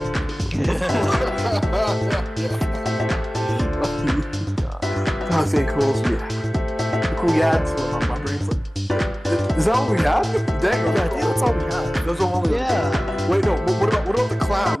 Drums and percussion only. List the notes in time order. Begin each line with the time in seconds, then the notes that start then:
0.04 closed hi-hat, cabasa
0.15 kick, snare, clap, closed hi-hat, cabasa, shaker
0.29 closed hi-hat, open hi-hat
0.40 kick, open hi-hat, cabasa, shaker
0.54 snare, closed hi-hat, cabasa
0.64 kick, closed hi-hat, cabasa, shaker
0.78 closed hi-hat
0.89 snare, open hi-hat, cabasa, shaker
0.96 snare, shaker
1.03 snare, closed hi-hat, cabasa, shaker
1.08 snare, shaker
1.13 kick, snare, clap, closed hi-hat, cabasa
1.27 closed hi-hat
1.38 open hi-hat, cabasa, shaker
1.52 closed hi-hat, cabasa
1.63 kick, closed hi-hat, cabasa, shaker
1.77 closed hi-hat
1.87 open hi-hat, cabasa, shaker
2.01 snare, closed hi-hat, cabasa
2.12 kick, snare, clap, closed hi-hat, cabasa, shaker
2.26 closed hi-hat
2.36 open hi-hat, cabasa
2.50 snare, closed hi-hat, cabasa
2.61 kick, closed hi-hat, cabasa, shaker
2.75 closed hi-hat
2.86 open hi-hat, cabasa, shaker
3.00 closed hi-hat, cabasa
3.10 kick, snare, clap, closed hi-hat, cabasa, shaker
3.24 closed hi-hat
3.35 open hi-hat, cabasa, shaker
3.49 closed hi-hat, cabasa
3.59 kick, closed hi-hat, cabasa, shaker
3.73 closed hi-hat
3.84 open hi-hat, cabasa, shaker
3.98 closed hi-hat, cabasa
4.08 kick, snare, clap, closed hi-hat, cabasa, shaker
4.22 closed hi-hat
4.33 open hi-hat, cabasa, shaker
4.47 snare, closed hi-hat, cabasa
4.58 kick, snare, closed hi-hat, cabasa, shaker
4.72 closed hi-hat
4.82 snare, open hi-hat, cabasa, shaker
4.96 closed hi-hat, cabasa
5.07 kick, snare, clap, closed hi-hat, cabasa, shaker
5.21 closed hi-hat
5.31 open hi-hat, cabasa, shaker
5.45 closed hi-hat, cabasa
5.56 kick, closed hi-hat, cabasa, shaker
5.70 closed hi-hat
5.81 open hi-hat, cabasa, shaker
5.95 snare, closed hi-hat, cabasa
6.05 kick, snare, clap, closed hi-hat, cabasa, shaker
6.19 closed hi-hat
6.30 open hi-hat, cabasa
6.44 snare, closed hi-hat, cabasa
6.54 kick, closed hi-hat, cabasa, shaker
6.68 closed hi-hat
6.79 open hi-hat, cabasa, shaker
6.93 closed hi-hat, cabasa
7.03 kick, snare, clap, closed hi-hat, cabasa, shaker
7.17 closed hi-hat
7.28 open hi-hat, cabasa, shaker
7.42 closed hi-hat, cabasa
7.53 kick, closed hi-hat, cabasa, shaker
7.67 closed hi-hat
7.77 open hi-hat, cabasa, shaker
7.91 closed hi-hat, cabasa
8.02 kick, snare, clap, closed hi-hat, cabasa, shaker
8.16 closed hi-hat
8.27 open hi-hat, cabasa, shaker
8.41 snare, closed hi-hat, cabasa
8.51 kick, closed hi-hat, cabasa, shaker
8.65 closed hi-hat
8.76 open hi-hat, cabasa, shaker
8.90 cabasa
9.00 kick, snare, clap, closed hi-hat, cabasa, shaker
9.14 closed hi-hat
9.25 snare, open hi-hat, cabasa, shaker
9.32 snare, shaker
9.39 snare, closed hi-hat, cabasa, shaker
9.44 snare, shaker
9.50 kick, closed hi-hat, cabasa, shaker
9.63 closed hi-hat
9.74 open hi-hat, cabasa, shaker
9.88 snare, closed hi-hat, cabasa
9.99 kick, snare, clap, closed hi-hat, cabasa, shaker
10.13 closed hi-hat
10.23 open hi-hat, cabasa
10.37 snare, closed hi-hat, cabasa
10.48 kick, closed hi-hat, cabasa, shaker
10.62 closed hi-hat
10.72 open hi-hat, cabasa, shaker
10.86 closed hi-hat, cabasa
10.97 kick, snare, clap, closed hi-hat, cabasa, shaker
11.11 closed hi-hat
11.22 open hi-hat, cabasa, shaker
11.36 closed hi-hat, cabasa
11.46 kick, closed hi-hat, cabasa, shaker
11.60 closed hi-hat
11.71 open hi-hat, cabasa, shaker
11.85 closed hi-hat, cabasa
11.95 kick, snare, clap, closed hi-hat, cabasa, shaker
12.09 closed hi-hat
12.20 open hi-hat, cabasa, shaker
12.34 snare, closed hi-hat, cabasa
12.45 kick, snare, closed hi-hat, cabasa, shaker
12.59 closed hi-hat
12.69 snare, open hi-hat, cabasa, shaker
12.83 closed hi-hat, cabasa
12.94 kick, snare, clap, closed hi-hat, cabasa, shaker
13.08 closed hi-hat
13.18 open hi-hat, cabasa, shaker
13.32 closed hi-hat, cabasa
13.43 kick, closed hi-hat, cabasa, shaker
13.57 closed hi-hat
13.68 open hi-hat, cabasa, shaker
13.81 snare, closed hi-hat, cabasa
13.92 kick, snare, clap, closed hi-hat, cabasa, shaker
14.06 closed hi-hat
14.17 open hi-hat, cabasa
14.31 snare, closed hi-hat, cabasa
14.41 kick, closed hi-hat, cabasa, shaker
14.55 closed hi-hat
14.66 open hi-hat, cabasa, shaker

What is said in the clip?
yeah. like, God. trying to think who else we have. Who can we add to it? My, my brain's like, uh, is that all we have? Dang, or Yeah, I those think are that's all we have. Those are only. Yeah. Wait, no. What, what about what about the clown?